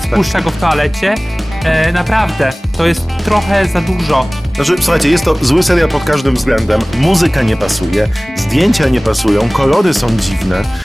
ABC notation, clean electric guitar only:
X:1
M:4/4
L:1/16
Q:"Swing 16ths" 1/4=133
K:Am
V:1 name="Clean electric guitar"
A,4 z2 D z A,2 D A, z G, D z | z C D A, G z6 C z A, C2 | A,4 z2 D z A,2 D A, z G, D z | z C D A, G z6 C z A, C2 |
A,4 z2 D z A,2 D A, z G, D z | z C D A, G z6 A, z A, C z |]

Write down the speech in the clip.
spuszcza go w toalecie. E, naprawdę, to jest trochę za dużo. Znaczy, słuchajcie, jest to zły serial pod każdym względem. Muzyka nie pasuje, zdjęcia nie pasują, kolory są dziwne,